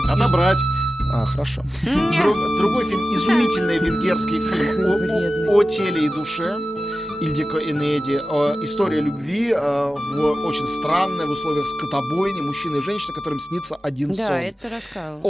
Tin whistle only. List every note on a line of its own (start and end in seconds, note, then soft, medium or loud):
0.03 1.31 E6 loud
1.95 2.13 D6 loud
2.12 2.18 E6 medium
2.17 2.30 D6 loud
2.29 2.35 C6 medium
2.34 2.86 D6 loud
2.91 3.57 D6 medium
3.55 3.87 F#6 medium
3.87 4.83 E6 medium
3.87 3.91 F#6 medium
4.81 5.54 F#6 medium
5.78 5.96 E6 medium
5.95 6.01 F#6 medium
6.00 6.13 E6 medium
6.12 6.18 D6 medium
6.17 6.71 E6 medium
6.75 6.93 E6 medium
6.92 7.10 E6 medium
6.92 6.97 F#6 medium
7.09 7.14 D6 medium
7.09 7.71 E6 medium
7.75 9.15 E6 medium
7.75 7.80 F#6 medium
9.96 10.14 D6 medium
10.13 10.18 E6 medium
10.17 10.31 D6 medium
10.30 10.35 C6 medium
10.34 13.64 D6 medium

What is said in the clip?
из- Отобрать. А, хорошо. Друг- другой фильм, изумительный венгерский фильм о, о- о теле и душе. Ильдико Энеди. Э, История любви э, в очень странной, в условиях скотобойни, мужчины и женщины, которым снится один сон. Да, это рассказывал.